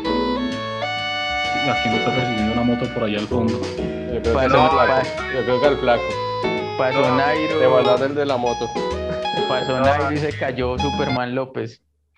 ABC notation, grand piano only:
X:1
M:4/4
L:1/8
Q:"Swing" 1/4=129
K:Elyd
V:1 name="Grand piano"
[=A,=DGc]4- [A,DGc] z3 | [F,B,E=A] z4 z [F,B,EB]2 | [K:E] [E,A,DF]3 z4 z | [CFGA]3 [E,A,DF] z4 |
z4 z [F,B,EG]3 | [G,CFA] z6 z |]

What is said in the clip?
¿A quién no está persiguiendo una moto por allá al fondo? Yo creo, que, no, flaco. Yo creo que al flaco. Pasó no, Nairo. Te mandaron el de la moto. Pasó no, Nairo y se cayó Superman López.